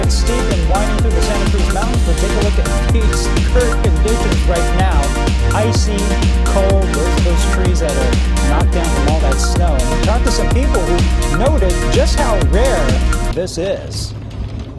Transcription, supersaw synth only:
X:1
M:4/4
L:1/16
Q:1/4=126
K:Bb
V:1 name="Supersaw synth"
[G,A,CFA]3 [G,A,CFA]3 [G,A,CFd]3 [G,A,CFA]2 [G,A,CFc] z [G,A,CFG] z2 | [G,B,DFB]3 [G,B,DFB]3 [G,B,DFd]3 [G,B,DFB]2 [G,B,DFB]2 [G,B,DFB]3 | [G,B,DFB]3 [G,B,DFB]3 [G,B,DFd]3 [G,B,DFB]2 [G,B,DFB]2 [G,B,DFB]3 | [G,B,DFB]3 [G,B,DFB]3 [G,B,DFd]3 [G,B,DFB]2 [G,B,DFB]2 [G,B,DFB]3 |
[G,B,DFB]3 [G,B,DFB]3 [G,B,DFd]3 [G,B,DFB]2 [G,B,DFc] z [G,B,DFG] z2 | [B,EF]3 [B,EF]3 [B,EB]3 [B,EF]2 [B,EF]2 [B,EF]3 | [B,EF]3 [B,EF]3 [B,EB]3 [B,EF]2 [B,EF]2 [B,EF]3 |]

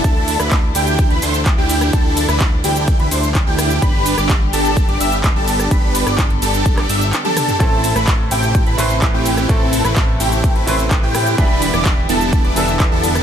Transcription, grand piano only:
X:1
M:4/4
L:1/8
Q:1/4=127
K:Am
V:1 name="Grand piano"
z8 | z8 | z8 | z8 |
[A,,A,CEA]4- [A,,A,CEA] [A,,A,CEB]3 | [A,,A,CEA]4- [A,,A,CEA] [A,,A,CEB]3 | [E,B,DEG]4- [E,B,DEG] [E,B,DEA]3 |]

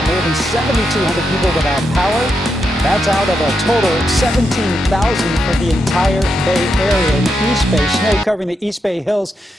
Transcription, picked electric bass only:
X:1
M:4/4
L:1/8
Q:1/4=175
K:Ebm
V:1 name="Picked electric bass" clef=bass
A,,, E,, E,,,2 A,,,2 G,,,2 | E,,, A,,, E,,, E,,,2 G,,, E,,, E,,, | A,,, E,, E,,,2 A,,,2 G,,,2 | E,,, E,,, G,,,2 E,,, B,,,2 D,, |
E,,, E,,, E,,, E,,, G,,,2 E,,, =A,,, | =B,,, B,,, D,,2 B,,, G,,2 A,, |]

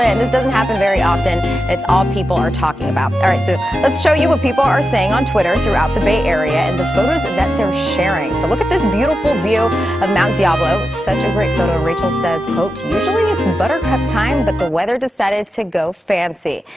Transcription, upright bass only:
X:1
M:4/4
L:1/8
Q:"Swing" 1/4=131
K:Fm
V:1 name="Upright bass" clef=bass
D,,4 A,,,4 | C,,4 G,,4 | F,,4 C,,4 | F,,,4 C,,4 |
E,,4 B,,,4 | F,,4 C,,4 | C,,4 G,,,4 | F,,4 C,,4 |]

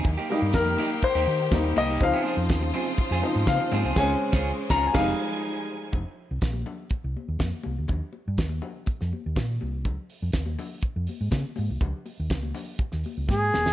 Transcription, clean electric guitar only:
X:1
M:4/4
L:1/16
Q:1/4=122
K:Fm
V:1 name="Clean electric guitar"
z [B,EG] [B,EG] z3 [B,EG]2 z [B,EG]2 z3 [B,EG] [B,EG] | z [CFA] [CFA] z3 [CFA]2 z [CFA]2 z3 [CFA] [CFA] | [DFA]2 z [DFA]2 z [DFA]2 [CEA]2 z6 | z16 |
z16 | z16 | z16 |]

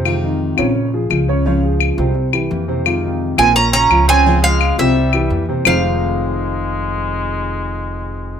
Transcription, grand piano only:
X:1
M:4/4
L:1/8
Q:1/4=172
K:Fm
V:1 name="Grand piano"
[C,Cc] [E,EF]2 [D,Dd]2 [F,FA]2 [D,Dd] | [D,Dd] [F,FA]2 [C,Cc]2 [=E,=EG]2 [C,Cc] | z [E,EF]2 [B,,B,B]2 [D,DF]2 [D,Dd] | [D,Dd] [F,FA]2 [C,Cc]2 [=E,=EG]2 [C,Cc] |
[F,CEFAc]8- | [F,CEFAc]8 |]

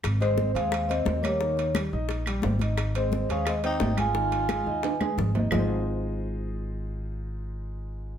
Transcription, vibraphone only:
X:1
M:4/4
L:1/8
Q:1/4=175
K:Ab
V:1 name="Vibraphone"
z c2 f2 e2 d- | d2 z6 | z c2 f e g2 a- | a6 z2 |
z8 | z8 |]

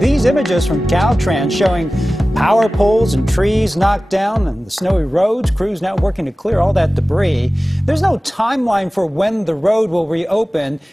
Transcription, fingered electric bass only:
X:1
M:4/4
L:1/16
Q:"Swing 16ths" 1/4=111
K:Bdor
V:1 name="Fingered electric bass" clef=bass
F,,, A,,, z4 F,,,3 z4 z B,,, z | B,,, D,, z4 B,,,3 z F,,, z4 z | z16 | F,,,12 z4 |
z16 |]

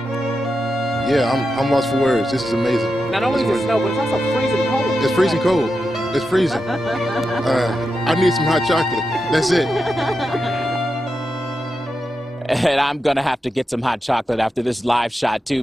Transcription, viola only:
X:1
M:4/4
L:1/8
Q:1/4=76
K:F
V:1 name="Viola"
_D2 D4 F2 | F E D C3 F2 | F8 | D8 |]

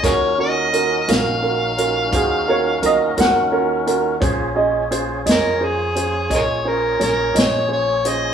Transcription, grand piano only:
X:1
M:12/8
L:1/8
Q:3/8=57
K:Bbm
V:1 name="Grand piano"
[DFGB] [DFGB] [DFGB] [DFGB] [DFGB] [DFGB] [DFGc] [DFGB] [DFGB] [DFGB] [DFGB] [DFGB] | [DFAc] [DFAe] [DFAc] [DFAe] [DFAc] [DFAc] [DFAe] [DFAc] [DFAd] [DFAe] [DFAc] [DFAc] |]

